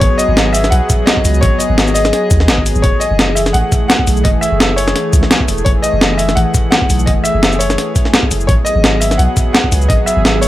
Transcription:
0.00 0.10 G#1 loud
0.00 2.80 F#3 medium
0.00 2.80 B3 medium
0.00 8.45 G#4 loud
0.00 0.19 C#5 loud
0.00 kick loud
0.00 closed hi-hat loud
0.18 0.55 D#5 loud
0.18 closed hi-hat medium
0.18 shaker medium
0.29 0.71 G#1 medium
0.37 snare loud
0.37 closed hi-hat loud
0.53 0.72 E5 loud
0.53 open hi-hat medium
0.53 shaker medium
0.64 snare soft
0.64 shaker soft
0.70 0.81 B1 loud
0.70 1.04 F#5 loud
0.70 closed hi-hat medium
0.90 kick loud
0.90 closed hi-hat medium
0.90 shaker medium
1.06 1.43 D#5 loud
1.06 snare loud
1.06 closed hi-hat loud
1.17 kick medium
1.25 1.41 C#2 medium
1.25 open hi-hat medium
1.25 shaker medium
1.34 shaker soft
1.41 1.51 G#1 loud
1.41 1.60 C#5 loud
1.41 kick loud
1.41 closed hi-hat loud
1.59 1.92 D#5 loud
1.59 closed hi-hat medium
1.59 shaker medium
1.70 2.12 G#1 medium
1.78 snare loud
1.78 closed hi-hat loud
1.87 shaker soft
1.94 2.61 D#5 loud
1.94 open hi-hat medium
1.94 shaker medium
2.05 snare medium
2.05 shaker soft
2.13 snare soft
2.13 closed hi-hat medium
2.31 2.50 D#2 loud
2.31 kick loud
2.31 closed hi-hat medium
2.31 shaker medium
2.40 snare soft
2.48 2.74 G#1 medium
2.48 snare loud
2.48 closed hi-hat loud
2.58 kick medium
2.66 open hi-hat medium
2.66 shaker medium
2.76 2.83 G#1 loud
2.76 shaker soft
2.82 2.92 F#1 loud
2.82 8.45 E3 medium
2.82 8.44 A3 medium
2.82 3.01 C#5 loud
2.82 kick loud
2.82 closed hi-hat loud
3.00 3.37 D#5 loud
3.00 closed hi-hat medium
3.00 shaker medium
3.11 3.53 F#1 medium
3.19 snare loud
3.19 closed hi-hat medium
3.35 3.40 E5 medium
3.35 open hi-hat medium
3.35 shaker medium
3.46 snare medium
3.46 shaker soft
3.53 3.63 A1 loud
3.53 3.87 F#5 loud
3.53 closed hi-hat medium
3.72 kick loud
3.72 closed hi-hat medium
3.72 shaker medium
3.88 4.25 F#5 loud
3.88 snare loud
3.88 closed hi-hat loud
3.99 kick medium
4.07 4.23 B1 medium
4.07 open hi-hat medium
4.07 shaker medium
4.17 shaker soft
4.24 4.34 F#1 loud
4.24 4.29 D#5 loud
4.24 kick loud
4.24 closed hi-hat loud
4.41 4.78 E5 loud
4.41 closed hi-hat medium
4.41 shaker medium
4.52 4.94 F#1 medium
4.60 snare loud
4.60 closed hi-hat loud
4.76 5.44 C#5 loud
4.76 open hi-hat medium
4.76 shaker medium
4.88 snare medium
4.88 shaker soft
4.96 snare soft
4.96 closed hi-hat medium
5.13 5.22 C#2 loud
5.13 kick loud
5.13 closed hi-hat medium
5.13 shaker medium
5.23 snare soft
5.31 snare loud
5.31 closed hi-hat loud
5.40 kick medium
5.48 5.65 E1 medium
5.48 open hi-hat medium
5.48 shaker medium
5.58 shaker soft
5.65 5.75 F#1 loud
5.65 5.70 C#5 loud
5.65 kick loud
5.65 closed hi-hat medium
5.82 6.19 D#5 loud
5.82 closed hi-hat medium
5.82 shaker medium
5.93 6.35 F#1 medium
6.01 snare loud
6.01 closed hi-hat medium
6.18 6.37 E5 loud
6.18 open hi-hat medium
6.18 shaker medium
6.29 snare soft
6.29 shaker soft
6.35 6.45 A1 loud
6.35 6.69 F#5 loud
6.35 closed hi-hat medium
6.54 kick loud
6.54 closed hi-hat medium
6.54 shaker medium
6.71 7.08 F#5 loud
6.71 snare loud
6.71 closed hi-hat medium
6.82 kick medium
6.90 7.06 B1 medium
6.90 open hi-hat medium
6.90 shaker medium
6.99 shaker soft
7.06 7.16 F#1 loud
7.06 7.11 D#5 loud
7.06 kick loud
7.06 closed hi-hat medium
7.24 7.61 E5 loud
7.24 closed hi-hat medium
7.24 shaker medium
7.35 7.77 F#1 medium
7.43 snare loud
7.43 closed hi-hat medium
7.52 shaker soft
7.59 8.26 C#5 loud
7.59 open hi-hat medium
7.59 shaker medium
7.70 snare soft
7.70 shaker soft
7.78 snare soft
7.78 closed hi-hat medium
7.96 kick loud
7.96 closed hi-hat medium
7.96 shaker medium
8.05 snare soft
8.14 snare loud
8.14 closed hi-hat medium
8.23 kick medium
8.31 8.47 F#1 loud
8.31 open hi-hat medium
8.31 shaker medium
8.41 shaker soft
8.47 8.57 G#1 loud
8.47 10.47 F#3 medium
8.47 10.47 B3 medium
8.47 10.47 G#4 medium
8.47 8.52 C#5 loud
8.47 kick loud
8.47 closed hi-hat medium
8.65 9.02 D#5 loud
8.65 closed hi-hat medium
8.65 shaker medium
8.76 9.18 G#1 medium
8.84 snare loud
8.84 closed hi-hat medium
9.00 9.19 E5 medium
9.00 open hi-hat medium
9.00 shaker medium
9.11 snare soft
9.11 shaker soft
9.18 9.28 B1 loud
9.18 9.51 F#5 loud
9.18 closed hi-hat medium
9.37 kick loud
9.37 closed hi-hat medium
9.37 shaker medium
9.53 9.90 F#5 loud
9.53 snare loud
9.53 closed hi-hat loud
9.64 kick medium
9.72 9.88 C#2 medium
9.72 open hi-hat medium
9.72 shaker medium
9.82 shaker soft
9.88 9.98 G#1 loud
9.88 9.93 D#5 loud
9.88 kick loud
9.88 closed hi-hat loud
10.06 10.43 E5 loud
10.06 closed hi-hat medium
10.06 shaker medium
10.17 10.47 G#1 medium
10.25 snare loud
10.25 closed hi-hat medium
10.41 10.47 C#5 loud
10.41 open hi-hat medium
10.41 shaker medium

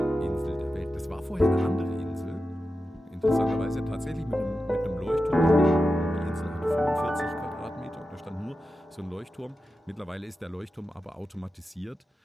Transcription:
0.00 1.36 C#2 medium
0.00 1.40 G#3 soft
0.00 1.41 B3 soft
0.00 1.41 D#4 soft
0.00 1.41 F4 soft
0.00 0.23 C#5 medium
1.39 2.91 F#2 medium
1.39 3.22 A3 soft
1.39 3.26 C4 soft
1.39 3.29 E4 soft
1.39 3.29 F#4 soft
2.94 muted upright bass stroke soft
3.23 5.40 A1 medium
3.23 5.42 A3 soft
3.27 5.44 C4 soft
3.27 5.45 E4 soft
3.35 5.47 G4 soft
4.33 5.02 C5 soft
4.69 5.28 B4 soft
5.07 5.67 A4 soft
5.33 9.46 E2 soft
5.38 9.51 E3 soft
5.43 9.53 E2 medium
5.43 9.58 G3 soft
5.48 9.62 A3 soft
5.53 9.67 D4 soft
5.59 9.72 F#4 soft
6.62 10.72 A4 soft
6.70 10.80 D5 soft
6.78 10.88 F#5 soft
6.87 10.97 A5 soft
6.98 11.08 D6 soft
7.08 11.18 F#6 soft
7.20 11.29 A6 soft

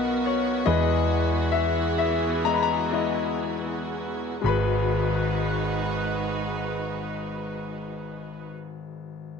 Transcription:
0.00 0.63 B1 medium
0.00 0.63 B2 medium
0.00 0.69 B3 medium
0.00 4.40 B3 medium
0.00 4.40 F#4 medium
0.00 0.63 A#4 medium
0.00 0.68 A#4 medium
0.00 0.29 D#5 medium
0.00 0.69 F#5 loud
0.26 0.68 C#5 medium
0.66 4.40 E2 medium
0.66 4.40 E3 medium
0.66 4.41 E3 medium
0.66 1.88 G#3 medium
0.66 1.88 E4 medium
0.66 4.41 G#4 medium
0.66 2.41 G#4 medium
0.66 1.89 B4 medium
0.66 1.55 D#5 medium
1.52 1.97 E5 medium
1.98 2.46 E5 medium
2.45 2.77 G#3 medium
2.45 2.77 E4 soft
2.45 2.78 D#5 medium
2.45 2.52 A#5 medium
2.54 2.62 B5 medium
2.63 3.37 A#5 medium
2.91 3.96 G#3 medium
2.91 3.97 E4 soft
2.91 3.97 D#5 medium
4.42 8.49 G#1 medium
4.42 8.46 G#3 medium
4.42 8.49 G#3 medium
4.42 8.49 D#4 medium
4.42 8.49 F#4 medium
4.42 8.49 B4 medium
4.46 8.53 B4 medium
4.46 8.51 B5 medium

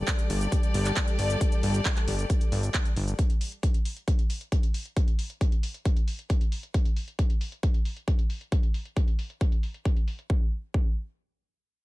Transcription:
0.00 3.15 G3 medium
0.00 3.15 G4 medium
0.00 3.15 A4 medium
0.00 3.15 D5 medium
0.08 kick loud
0.08 clap loud
0.08 closed hi-hat medium
0.08 shaker soft
0.19 closed hi-hat soft
0.19 shaker soft
0.30 0.47 G1 medium
0.30 open hi-hat loud
0.41 closed hi-hat soft
0.41 shaker medium
0.52 kick loud
0.52 closed hi-hat medium
0.52 shaker soft
0.63 closed hi-hat soft
0.63 shaker soft
0.74 0.92 G1 medium
0.74 open hi-hat loud
0.85 clap soft
0.85 closed hi-hat soft
0.85 shaker medium
0.97 kick loud
0.97 clap loud
0.97 closed hi-hat medium
0.97 shaker soft
1.08 closed hi-hat soft
1.08 shaker soft
1.19 1.36 G1 medium
1.19 open hi-hat loud
1.30 closed hi-hat soft
1.30 shaker medium
1.41 kick loud
1.41 closed hi-hat medium
1.41 shaker soft
1.52 closed hi-hat soft
1.52 shaker soft
1.63 1.81 G1 loud
1.63 open hi-hat loud
1.74 closed hi-hat soft
1.74 shaker medium
1.85 kick loud
1.85 clap loud
1.85 closed hi-hat medium
1.85 shaker medium
1.96 clap soft
1.96 closed hi-hat soft
1.96 shaker soft
2.08 2.25 G1 medium
2.08 open hi-hat loud
2.19 closed hi-hat soft
2.19 shaker medium
2.30 kick loud
2.30 closed hi-hat medium
2.30 shaker medium
2.41 closed hi-hat soft
2.41 shaker soft
2.52 2.69 G1 medium
2.52 open hi-hat loud
2.63 closed hi-hat soft
2.63 shaker medium
2.74 kick loud
2.74 clap loud
2.74 closed hi-hat medium
2.74 shaker soft
2.85 closed hi-hat soft
2.85 shaker soft
2.96 3.14 G1 medium
2.96 open hi-hat loud
3.08 closed hi-hat soft
3.08 shaker medium
3.19 kick loud
3.19 closed hi-hat medium
3.30 closed hi-hat soft
3.41 open hi-hat loud
3.52 closed hi-hat soft
3.63 kick loud
3.63 closed hi-hat medium
3.74 closed hi-hat soft
3.85 open hi-hat loud
3.97 closed hi-hat soft
4.08 kick loud
4.08 closed hi-hat medium
4.19 closed hi-hat soft
4.30 open hi-hat loud
4.41 closed hi-hat soft
4.52 kick loud
4.52 closed hi-hat medium
4.63 closed hi-hat soft
4.74 open hi-hat loud
4.85 closed hi-hat soft
4.97 kick loud
4.97 closed hi-hat medium
5.08 closed hi-hat soft
5.19 open hi-hat loud
5.30 closed hi-hat soft
5.41 kick loud
5.41 closed hi-hat medium
5.52 closed hi-hat soft
5.63 open hi-hat loud
5.74 closed hi-hat soft
5.85 kick loud
5.85 closed hi-hat medium
5.97 closed hi-hat soft
6.08 open hi-hat loud
6.19 closed hi-hat soft
6.30 kick loud
6.30 closed hi-hat medium
6.41 closed hi-hat soft
6.52 open hi-hat loud
6.63 closed hi-hat soft
6.74 kick loud
6.74 closed hi-hat medium
6.85 closed hi-hat soft
6.96 open hi-hat medium
7.08 closed hi-hat soft
7.19 kick loud
7.19 closed hi-hat medium
7.30 closed hi-hat soft
7.41 open hi-hat loud
7.52 closed hi-hat soft
7.63 kick loud
7.63 closed hi-hat medium
7.74 closed hi-hat soft
7.85 open hi-hat medium
7.96 closed hi-hat soft
8.08 kick loud
8.08 closed hi-hat medium
8.19 closed hi-hat soft
8.30 open hi-hat medium
8.41 closed hi-hat soft
8.52 kick loud
8.52 closed hi-hat medium
8.63 closed hi-hat soft
8.74 open hi-hat loud
8.85 closed hi-hat soft
8.97 kick loud
8.97 closed hi-hat medium
9.08 closed hi-hat soft
9.19 open hi-hat loud
9.30 closed hi-hat soft
9.41 kick loud
9.41 closed hi-hat medium
9.52 closed hi-hat soft
9.63 open hi-hat medium
9.74 closed hi-hat soft
9.85 kick loud
9.85 closed hi-hat medium
9.97 closed hi-hat soft
10.08 open hi-hat medium
10.19 closed hi-hat soft
10.30 kick loud
10.74 kick loud

